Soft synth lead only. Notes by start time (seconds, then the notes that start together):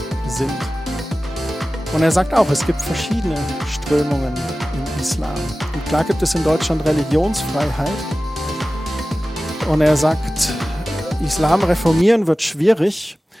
0.11 A5
0.48 G5
0.86 F5
1.11 E5
1.86 E5
2.11 D5
2.48 F5
2.86 G5
3.61 A5
3.86 F5
5.86 A5
6.11 G5
6.49 F5
6.86 E5
7.11 G5
7.61 A5
8.11 C6
9.86 A5
10.11 G5
10.48 F5
10.86 E5
11.11 G5
11.61 A5